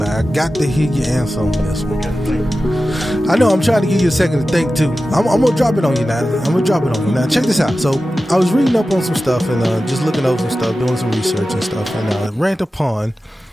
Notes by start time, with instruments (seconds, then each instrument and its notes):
Already playing: analog synth pad B2 D#3 G#3 D#4, riser
0.06 analog synth bass G#1, closed hi-hat
0.18 analog synth bass D#2
0.30 synth arpeggio sound D#4
0.43 analog synth bass G#1, synth arpeggio sound G#4
0.55 synth arpeggio sound G#3, analog synth lead F#4, closed hi-hat
0.68 analog synth bass G#1, synth arpeggio sound B3
0.80 synth arpeggio sound D#4
0.92 analog synth bass G#1, synth arpeggio sound G#4
1.04 analog synth bass G#1, closed hi-hat
1.17 analog synth bass G#1, synth arpeggio sound G#3
1.29 synth arpeggio sound B3
1.41 analog synth bass B1, synth arpeggio sound D#4, analog synth lead D#4
1.53 synth arpeggio sound G#4, closed hi-hat
1.66 analog synth bass B1, synth arpeggio sound G#3
1.78 synth arpeggio sound G#3
1.90 synth arpeggio sound B3, analog synth lead G#4
2.03 analog synth bass G#1, closed hi-hat
2.15 analog synth bass G#1
2.27 synth arpeggio sound D#4, analog synth lead D#4
2.40 analog synth bass D#1, synth arpeggio sound G#4
2.52 synth arpeggio sound G#3, closed hi-hat
2.64 analog synth bass D#1, synth arpeggio sound B3, analog synth lead F#4
2.76 synth arpeggio sound D#4
2.89 analog synth bass F#1, synth arpeggio sound G#4
3.01 analog synth bass F#1, analog synth lead F#4, closed hi-hat
3.13 analog synth bass F#1, synth arpeggio sound G#3
3.25 synth arpeggio sound B3
3.38 analog synth bass G#2, analog synth lead D#4, synth arpeggio sound D#4
3.50 synth arpeggio sound G#4, closed hi-hat
3.63 analog synth bass G#2, synth arpeggio sound G#3
3.75 synth arpeggio sound G#3, analog synth pad A#3, analog synth lead G#4
3.87 synth arpeggio sound B3
3.99 analog synth bass G#1, closed hi-hat
4.12 analog synth bass D#2
4.24 synth arpeggio sound D#4
4.36 analog synth bass G#1, synth arpeggio sound G#4
4.48 synth arpeggio sound G#3, analog synth lead B4, closed hi-hat
4.61 analog synth bass G#1, synth arpeggio sound B3
4.73 synth arpeggio sound D#4
4.86 analog synth bass G#1, synth arpeggio sound G#4
4.97 analog synth bass G#1, closed hi-hat
5.10 analog synth bass G#1, synth arpeggio sound G#3
5.22 synth arpeggio sound B3
5.35 analog synth bass B1, synth arpeggio sound D#4, analog synth lead A#4
5.47 synth arpeggio sound G#4, closed hi-hat
5.59 analog synth bass B1, synth arpeggio sound G#3
5.71 synth arpeggio sound G#3
5.84 synth arpeggio sound B3, analog synth lead C#5
5.96 analog synth bass G#1, closed hi-hat
6.09 analog synth bass G#1
6.21 synth arpeggio sound D#4, analog synth lead G#4
6.33 analog synth bass D#1, synth arpeggio sound G#4
6.45 synth arpeggio sound G#3, closed hi-hat
6.58 analog synth bass D#1, synth arpeggio sound B3, analog synth lead F#4
6.70 synth arpeggio sound D#4
6.82 analog synth bass F#1, synth arpeggio sound G#4
6.94 analog synth bass F#1, analog synth lead D#4, closed hi-hat
7.07 analog synth bass F#1, synth arpeggio sound G#3
7.19 synth arpeggio sound B3
7.32 analog synth bass B1, analog synth lead C#4, synth arpeggio sound D#4
7.44 synth arpeggio sound G#4, closed hi-hat
7.56 analog synth bass B1, synth arpeggio sound G#3
7.68 synth arpeggio sound F#3, analog synth pad F#3 B3 F#4, analog synth lead F#4, kick, snare
7.81 synth arpeggio sound B3
7.93 analog synth bass B1, closed hi-hat
8.05 analog synth bass F#1
8.17 synth arpeggio sound D#4, kick, snare
8.30 analog synth bass B1, synth arpeggio sound F#4
8.42 synth arpeggio sound F#3, analog synth lead A#4, closed hi-hat
8.54 analog synth bass B1, synth arpeggio sound B3
8.66 synth arpeggio sound F#3, analog synth lead F#4, kick, snare
8.79 analog synth bass B1, synth arpeggio sound B3
8.91 analog synth bass B1, closed hi-hat
9.04 analog synth bass B1
9.16 synth arpeggio sound D#4, kick, snare
9.28 analog synth bass D#2, synth arpeggio sound F#4
9.40 synth arpeggio sound F#3, analog synth lead A#4, closed hi-hat
9.53 analog synth bass D#2, synth arpeggio sound B3
9.65 synth arpeggio sound F#3, analog synth lead F#4, kick, snare
9.77 synth arpeggio sound B3
9.89 analog synth bass B1, closed hi-hat
10.02 analog synth bass B1
10.14 synth arpeggio sound D#4, kick, snare
10.27 analog synth bass F#1, synth arpeggio sound F#4
10.39 synth arpeggio sound F#3, analog synth lead A#4, closed hi-hat
10.51 analog synth bass F#1, synth arpeggio sound B3
10.63 synth arpeggio sound F#3, analog synth lead F#4, kick, snare
10.76 analog synth bass F#1, synth arpeggio sound B3
10.88 analog synth bass F#1, closed hi-hat
11.00 analog synth bass F#1
11.12 synth arpeggio sound D#4, kick, snare
11.25 analog synth bass F#1, synth arpeggio sound F#4
11.37 synth arpeggio sound F#3, analog synth lead A#4, closed hi-hat
11.50 analog synth bass F#1, synth arpeggio sound B3
11.62 analog synth pad C#3 E3 G#3 E4, synth arpeggio sound F#3, analog synth lead F#4, kick, snare
11.74 synth arpeggio sound B3
11.86 analog synth bass C#2, snare, closed hi-hat
11.99 analog synth bass G#1
12.11 synth arpeggio sound F#3, analog synth lead F#4, kick, snare
12.23 analog synth bass C#2, synth arpeggio sound B3